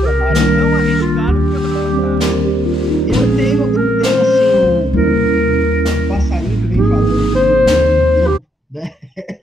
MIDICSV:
0, 0, Header, 1, 5, 480
1, 0, Start_track
1, 0, Key_signature, -3, "minor"
1, 0, Tempo, 925926
1, 1141, Tempo, 910470
1, 1621, Time_signature, 4, 2, 24, 8
1, 4400, End_track
2, 0, Start_track
2, 0, Title_t, "Clarinet"
2, 0, Program_c, 0, 71
2, 31, Note_on_c, 0, 70, 72
2, 524, Note_on_c, 0, 65, 56
2, 532, Note_off_c, 0, 70, 0
2, 665, Note_on_c, 0, 67, 64
2, 673, Note_off_c, 0, 65, 0
2, 1465, Note_off_c, 0, 67, 0
2, 1649, Note_on_c, 0, 68, 62
2, 1966, Note_on_c, 0, 70, 64
2, 1974, Note_off_c, 0, 68, 0
2, 2109, Note_off_c, 0, 70, 0
2, 2112, Note_on_c, 0, 72, 75
2, 2564, Note_off_c, 0, 72, 0
2, 2592, Note_on_c, 0, 70, 71
2, 3367, Note_off_c, 0, 70, 0
2, 3545, Note_on_c, 0, 68, 64
2, 3843, Note_off_c, 0, 68, 0
2, 3856, Note_on_c, 0, 72, 83
2, 4339, Note_on_c, 0, 67, 66
2, 4347, Note_off_c, 0, 72, 0
2, 4400, Note_off_c, 0, 67, 0
2, 4400, End_track
3, 0, Start_track
3, 0, Title_t, "Tine electric piano"
3, 0, Program_c, 1, 4
3, 0, Control_c, 1, 64, 127
3, 154, Note_on_c, 1, 51, 42
3, 172, Note_on_c, 1, 55, 37
3, 191, Note_on_c, 1, 58, 36
3, 212, Note_on_c, 1, 62, 49
3, 910, Note_on_c, 1, 74, 33
3, 980, Note_off_c, 1, 55, 0
3, 986, Note_on_c, 1, 55, 28
3, 1002, Note_on_c, 1, 60, 35
3, 1030, Note_on_c, 1, 72, 32
3, 1053, Note_off_c, 1, 74, 0
3, 1152, Note_on_c, 1, 70, 35
3, 1192, Note_off_c, 1, 72, 0
3, 1271, Note_on_c, 1, 67, 36
3, 1372, Note_off_c, 1, 70, 0
3, 1382, Note_on_c, 1, 65, 39
3, 1473, Note_off_c, 1, 67, 0
3, 1509, Note_on_c, 1, 63, 44
3, 1529, Note_off_c, 1, 65, 0
3, 1598, Note_on_c, 1, 53, 37
3, 1607, Note_off_c, 1, 51, 0
3, 1616, Note_on_c, 1, 56, 33
3, 1621, Note_off_c, 1, 55, 0
3, 1625, Note_off_c, 1, 58, 0
3, 1628, Control_c, 1, 64, 0
3, 1629, Note_off_c, 1, 60, 0
3, 1635, Note_on_c, 1, 60, 35
3, 1636, Note_off_c, 1, 62, 0
3, 1657, Note_on_c, 1, 61, 43
3, 1673, Note_off_c, 1, 63, 0
3, 1720, Control_c, 1, 64, 127
3, 2567, Note_off_c, 1, 53, 0
3, 2574, Note_on_c, 1, 55, 36
3, 2576, Note_off_c, 1, 56, 0
3, 2581, Note_on_c, 1, 58, 32
3, 2584, Control_c, 1, 64, 0
3, 2586, Note_off_c, 1, 60, 0
3, 2586, Note_off_c, 1, 61, 0
3, 2592, Note_on_c, 1, 61, 32
3, 2600, Note_on_c, 1, 64, 38
3, 2694, Control_c, 1, 64, 127
3, 3533, Note_on_c, 1, 53, 36
3, 3535, Note_off_c, 1, 55, 0
3, 3535, Note_off_c, 1, 58, 0
3, 3541, Note_on_c, 1, 58, 32
3, 3543, Control_c, 1, 64, 0
3, 3544, Note_off_c, 1, 61, 0
3, 3548, Note_off_c, 1, 64, 0
3, 3551, Note_on_c, 1, 60, 33
3, 3560, Note_on_c, 1, 63, 43
3, 3647, Control_c, 1, 64, 127
3, 4400, Note_off_c, 1, 53, 0
3, 4400, Note_off_c, 1, 58, 0
3, 4400, Note_off_c, 1, 60, 0
3, 4400, Note_off_c, 1, 63, 0
3, 4400, End_track
4, 0, Start_track
4, 0, Title_t, "Upright bass"
4, 0, Program_c, 2, 32
4, 0, Note_on_c, 2, 36, 58
4, 640, Note_off_c, 2, 36, 0
4, 661, Note_on_c, 2, 39, 57
4, 1598, Note_off_c, 2, 39, 0
4, 1618, Note_on_c, 2, 34, 59
4, 2400, Note_off_c, 2, 34, 0
4, 2420, Note_on_c, 2, 37, 49
4, 2566, Note_off_c, 2, 37, 0
4, 2582, Note_on_c, 2, 39, 61
4, 3198, Note_off_c, 2, 39, 0
4, 3217, Note_on_c, 2, 37, 44
4, 3366, Note_off_c, 2, 37, 0
4, 3378, Note_on_c, 2, 33, 52
4, 3526, Note_off_c, 2, 33, 0
4, 3535, Note_on_c, 2, 32, 64
4, 3994, Note_off_c, 2, 32, 0
4, 4017, Note_on_c, 2, 39, 50
4, 4400, Note_off_c, 2, 39, 0
4, 4400, End_track
5, 0, Start_track
5, 0, Title_t, "Drums"
5, 180, Note_on_c, 9, 25, 25
5, 180, Note_on_c, 9, 38, 29
5, 180, Note_on_c, 9, 44, 41
5, 232, Note_off_c, 9, 38, 0
5, 232, Note_off_c, 9, 44, 0
5, 664, Note_off_c, 9, 25, 0
5, 664, Note_on_c, 9, 25, 24
5, 1142, Note_off_c, 9, 25, 0
5, 1142, Note_on_c, 9, 25, 25
5, 1142, Note_on_c, 9, 38, 33
5, 1142, Note_on_c, 9, 44, 37
5, 1195, Note_off_c, 9, 38, 0
5, 1195, Note_off_c, 9, 44, 0
5, 1627, Note_off_c, 9, 25, 0
5, 1627, Note_on_c, 9, 25, 23
5, 1627, Note_on_c, 9, 38, 23
5, 1679, Note_off_c, 9, 38, 0
5, 2107, Note_off_c, 9, 25, 0
5, 2107, Note_on_c, 9, 25, 27
5, 2107, Note_on_c, 9, 38, 34
5, 2107, Note_on_c, 9, 44, 41
5, 2159, Note_off_c, 9, 38, 0
5, 2159, Note_off_c, 9, 44, 0
5, 2586, Note_off_c, 9, 25, 0
5, 2586, Note_on_c, 9, 25, 25
5, 3067, Note_off_c, 9, 25, 0
5, 3067, Note_on_c, 9, 25, 24
5, 3067, Note_on_c, 9, 38, 30
5, 3067, Note_on_c, 9, 44, 37
5, 3119, Note_off_c, 9, 38, 0
5, 3119, Note_off_c, 9, 44, 0
5, 3546, Note_off_c, 9, 25, 0
5, 3546, Note_on_c, 9, 25, 33
5, 4025, Note_off_c, 9, 25, 0
5, 4025, Note_on_c, 9, 25, 21
5, 4025, Note_on_c, 9, 38, 33
5, 4025, Note_on_c, 9, 44, 34
5, 4078, Note_off_c, 9, 38, 0
5, 4078, Note_off_c, 9, 44, 0
5, 4400, Note_off_c, 9, 25, 0
5, 4400, End_track
0, 0, End_of_file